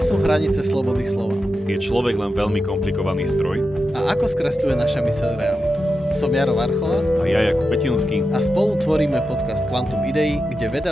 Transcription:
0.00 0.15 E2 medium
0.00 0.15 G3 medium
0.00 1.19 E4 soft
0.00 0.16 F#5 soft
0.04 0.11 A4 medium
0.10 2.42 G2 medium
0.10 1.60 G4 medium
0.86 2.48 G3 soft
0.86 3.19 B3 soft
0.86 3.56 D4 soft
1.55 1.63 A4 soft
1.68 2.47 G4 medium
2.43 4.73 G2 medium
2.49 3.11 A4 medium
2.81 4.73 D3 soft
3.13 3.19 A4 soft
3.19 6.30 B3 soft
3.19 3.98 G4 medium
3.56 6.36 D4 soft
3.99 4.54 B4 medium
4.52 4.70 C5 medium
4.68 6.91 D2 medium
4.68 5.25 D5 medium
5.05 5.46 A2 soft
5.22 5.41 E5 medium
5.40 6.91 D3 medium
5.40 6.15 D5 loud
5.77 6.91 F#3 soft
6.15 6.35 A4 medium
6.33 6.37 B4 medium
6.39 6.59 A4 medium
6.57 6.61 G4 medium
6.63 6.87 A4 medium
6.85 9.17 E2 medium
6.85 7.63 B4 medium
7.20 7.64 B2 medium
7.57 9.17 D3 medium
7.57 8.38 A4 loud
7.95 9.17 G3 medium
8.39 8.91 C5 medium
8.95 9.14 D5 medium
9.11 10.84 C2 medium
9.11 9.72 E5 loud
9.51 9.95 G2 soft
9.70 9.90 F#5 medium
9.88 10.84 C3 soft
9.92 10.84 E5 loud
10.28 10.84 E3 soft

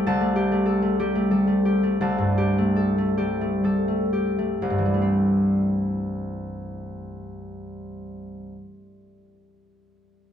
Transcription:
0.00 0.20 A3 medium
0.00 0.35 G4 medium
0.00 0.26 E5 loud
0.07 2.00 C2 loud
0.07 2.00 A5 loud
0.21 0.50 A3 medium
0.36 0.98 G4 medium
0.52 0.81 A3 medium
0.66 1.21 A4 medium
0.82 1.14 A3 medium
0.99 1.27 G3 medium
0.99 1.64 G4 medium
1.15 1.46 A3 medium
1.31 1.61 G3 medium
1.31 1.90 A4 medium
1.47 1.82 A3 medium
1.65 2.37 G4 medium
1.83 2.57 A3 medium
2.01 4.61 C2 medium
2.01 5.92 A5 medium
2.18 4.67 G2 medium
2.38 3.16 G4 medium
2.58 2.97 A3 medium
2.76 3.51 A4 medium
2.98 3.40 A3 medium
3.17 3.57 G3 medium
3.17 4.12 G4 medium
3.41 3.87 A3 medium
3.64 4.06 G3 medium
3.64 4.49 A4 medium
3.88 4.37 A3 medium
4.13 8.03 G4 medium
4.39 4.92 A3 medium
4.62 8.52 C2 medium
4.70 8.60 G2 medium
4.78 8.68 E3 medium
4.86 8.42 G3 medium
4.94 8.38 A3 medium
5.01 8.46 C4 medium

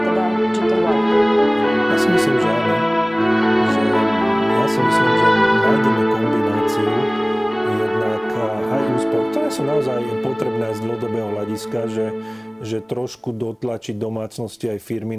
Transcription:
0.00 0.81 A2 soft
0.00 3.11 A2 soft
0.00 0.89 D4 soft
0.00 0.62 F4 soft
0.00 0.36 A4 soft
0.08 0.50 A3 soft
0.08 0.87 A4 medium
0.36 0.77 A4 soft
0.62 0.87 F4 soft
0.86 3.11 A2 soft
0.86 1.64 G#4 medium
1.12 1.53 B4 soft
1.38 1.79 D4 soft
1.64 2.39 F#4 medium
1.64 2.04 B4 soft
1.89 2.29 E4 soft
2.14 2.54 B4 soft
2.41 2.80 E3 soft
2.41 3.16 E4 medium
2.65 3.05 B4 soft
2.92 3.16 E4 soft
3.16 8.27 A2 soft
3.16 5.62 A2 soft
3.16 3.92 F#4 medium
3.43 3.83 A4 soft
3.68 4.10 C#4 soft
3.93 4.80 E4 medium
3.93 4.38 A4 soft
4.21 4.68 G4 soft
4.49 4.96 A4 soft
4.79 5.25 E3 soft
4.79 5.64 B4 medium
5.07 5.53 A4 soft
5.36 5.65 G4 soft
5.66 8.54 A2 soft
5.66 6.54 A4 soft
5.96 6.42 A4 soft
6.23 6.72 D4 soft
6.54 7.52 G#4 medium
6.54 7.05 A4 soft
6.86 7.39 F#4 soft
7.20 7.74 A4 soft
7.53 8.10 A3 soft
7.53 8.08 F#4 soft
7.88 8.45 A4 soft
8.07 8.20 G#4 soft
8.21 8.33 F#4 soft
8.21 8.58 F#4 soft
8.34 8.46 E4 soft
8.45 8.58 F#4 soft
8.58 13.08 A2 soft
8.58 12.38 A2 soft
8.58 12.38 A4 soft
8.65 13.11 A3 soft
8.73 13.15 C#4 soft
8.79 13.18 E4 soft
8.86 13.22 A4 soft
8.93 13.25 E5 soft

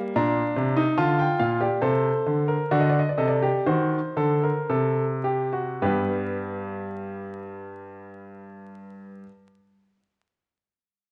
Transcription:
0.00 0.13 G3 medium
0.00 0.13 A#3 medium
0.16 0.41 A#2 medium
0.16 0.75 D4 medium
0.16 0.95 A#5 medium
0.56 0.82 C3 medium
0.77 0.97 D#4 loud
0.98 1.24 D3 medium
0.98 1.59 F4 medium
0.98 1.18 A5 medium
1.19 1.39 G5 medium
1.39 1.66 A#2 medium
1.39 1.60 F5 medium
1.60 1.81 G4 medium
1.60 1.82 D5 medium
1.81 2.09 C3 medium
1.81 2.46 A4 medium
1.81 2.68 C5 medium
2.26 2.54 D3 medium
2.48 2.70 A#4 medium
2.71 3.00 D3 medium
2.71 3.00 F#4 medium
2.71 2.81 D5 medium
2.80 2.90 D#5 medium
2.90 2.99 D5 medium
2.99 3.09 D#5 medium
3.09 3.18 D5 medium
3.18 3.48 C3 medium
3.18 3.41 A4 medium
3.18 3.27 D#5 medium
3.28 3.65 D5 medium
3.42 3.66 G4 medium
3.66 3.97 D#3 medium
3.66 3.97 F#4 medium
3.66 4.66 C5 medium
4.16 4.49 D3 medium
4.16 4.42 A4 medium
4.43 4.68 A#4 medium
4.70 5.79 C3 medium
4.70 5.04 A4 medium
5.24 5.52 G4 medium
5.53 5.81 F#4 medium
5.82 9.22 G2 medium
5.82 9.26 G3 medium
5.82 9.26 B3 medium
5.82 9.23 G4 medium
5.82 9.23 B4 medium

